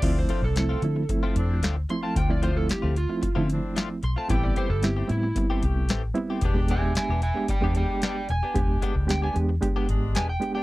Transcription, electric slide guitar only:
\new Staff \with { instrumentName = "Electric slide guitar" } { \time 4/4 \key d \dorian \tempo 4 = 113 d''16 c''8 a'16 a'2 r8 c'''16 a''16 | g''16 d''16 c''16 a'16 g'8 f'4 r4 c'''16 a''16 | g''16 d''16 c''16 a'16 g'8 e'4 r4. | r8 <e'' gis''>8 <e'' gis''>8 <e'' gis''>8 <d'' g''>8 <d'' g''>8 <d'' g''>8 gis''8~ |
gis''8 r8 g''16 gis''16 r4. gis''16 g''8 g''16 | }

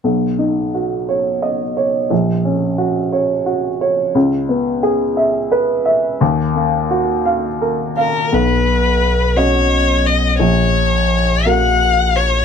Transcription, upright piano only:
\new Staff \with { instrumentName = "Upright piano" } { \time 6/8 \key b \lydian \tempo 4. = 58 b,,8 dis'8 fis'8 cis''8 dis''8 cis''8 | ais,,8 cis'8 fis'8 cis''8 fis'8 cis''8 | cis,8 b8 gis'8 e''8 b'8 e''8 | dis,8 ais8 fis'8 eis''8 ais'8 eis''8 |
b,,4. <cis' fis' dis''>4. | ais,,4. <ais fis' ais'>4. | }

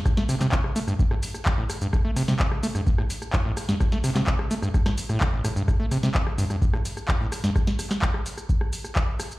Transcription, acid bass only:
\new Staff \with { instrumentName = "Acid bass" } { \clef bass \time 4/4 \key a \minor \tempo 4 = 128 a,16 a16 c16 c16 r8 a16 g,16 g,16 a,16 r8 g,16 a,16 r16 g,16 | a,16 a16 c16 c16 r8 a16 g,16 g,16 a,16 r8 g,16 a,16 r16 g,16 | a,16 a16 c16 c16 r8 a16 g,16 g,16 a,16 r16 a,16 d16 a,,16 a,16 g,16 | a,16 a16 c16 c16 r8 g,16 g,16 g,16 a,16 r8 g,16 a,16 r16 g,16 |
r1 | }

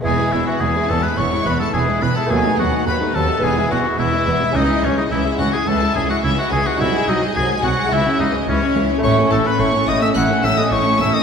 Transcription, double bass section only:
\new Staff \with { instrumentName = "Double bass section" } { \clef bass \time 4/4 \key e \major \tempo 4 = 107 e,,8 e,,8 e,,8 e,,8 e,,8 e,,8 e,,8 e,,8 | dis,8 dis,8 dis,8 dis,8 e,,8 e,,8 e,,8 e,,8 | cis,8 cis,8 cis,8 cis,8 cis,8 cis,8 cis,8 cis,8 | bis,,8 bis,,8 bis,,8 bis,,8 cis,8 cis,8 cis,8 cis,8 |
a,,8 a,,8 a,,8 a,,8 a,,8 a,,8 a,,8 a,,8 | }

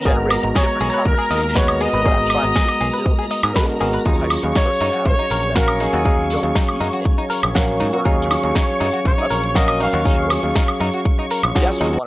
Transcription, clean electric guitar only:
\new Staff \with { instrumentName = "Clean electric guitar" } { \time 4/4 \key ees \minor \tempo 4 = 120 aes'16 r8. aes'16 r16 aes'16 ces''16 r16 aes'16 ees''16 r16 ces''16 r16 aes'16 ces''16 | aes'16 r8. aes'16 r16 aes'16 ces''16 r16 aes'16 ees''16 r16 ces''16 r16 aes'16 ces''16 | ees'16 r8. ees'16 r16 ees'16 ges'16 r16 ees'16 bes'16 r16 ges'16 r16 ees'16 ges'16 | ees'16 r8. ees'16 r16 ees'16 ges'16 r16 ees'16 bes'16 r16 ges'16 r16 ees'16 ges'16 |
ees'16 r8. ees'16 r16 ees'16 ges'16 r16 ees'16 bes'16 r16 ges'16 r16 ees'16 ges'16 | ees'16 r8. ees'16 r16 ees'16 ges'16 r16 ees'16 bes'16 r16 ges'16 r16 ees'16 ges'16 | }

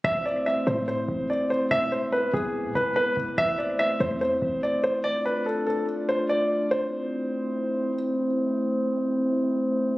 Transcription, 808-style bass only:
\new Staff \with { instrumentName = "808-style bass" } { \clef bass \time 4/4 \key a \minor \tempo 4 = 144 a,,4. a,4 a,,4. | e,,4. b,,8. b,16 e,,4 e,,8 | a,,4. e,4 a,,4. | r1 |
r1 | r1 | }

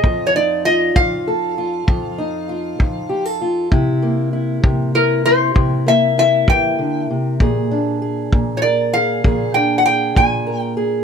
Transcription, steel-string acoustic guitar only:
\new Staff \with { instrumentName = "Steel-string acoustic guitar" } { \time 12/8 \key c \dorian \tempo 4. = 65 << { f'8 ees'8 f'4 a'8 f'8 f'8 ees'8 f'4 g'16 a'16 f'8 | e'8 bes8 e'4 e'8 e'8 e'8 bes8 e'2 | aes'8 d'8 aes'4 bes'8 aes'8 aes'8 d'8 aes'4 bes'8 aes'8 | } \\ { f,4. f,4. f,4. f,4. | c4. c4. c4. e8 d8 c8 | bes,4. bes,4. bes,4. bes,4. | } >> }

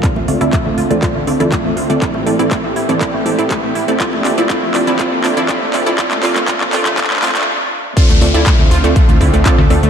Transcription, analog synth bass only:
\new Staff \with { instrumentName = "Analog synth bass" } { \clef bass \time 4/4 \key d \minor \tempo 4 = 121 r16 d,16 d,16 d,16 r16 d,16 d,16 d,16 r16 d,16 d,16 d,16 r16 e,16 d,16 d,16 | r16 a,,16 a,,16 a,,16 r16 a,,16 a,,16 a,,16 r16 a,,16 a,,16 a,,16 r16 bes,,16 a,,16 a,,16 | r16 g,,16 g,,16 g,,16 r16 g,,16 g,,16 g,,16 r16 g,,16 g,,16 g,,16 r16 a,,16 g,,16 g,,16 | r16 bes,,16 bes,,16 bes,,16 r16 bes,,16 bes,,16 bes,,16 r16 bes,,16 bes,,16 bes,,16 r4 |
r16 d,16 d,16 d,16 r16 d,16 d,16 d,16 r16 d,16 d,16 d,16 r16 d,16 d,16 d,16 | }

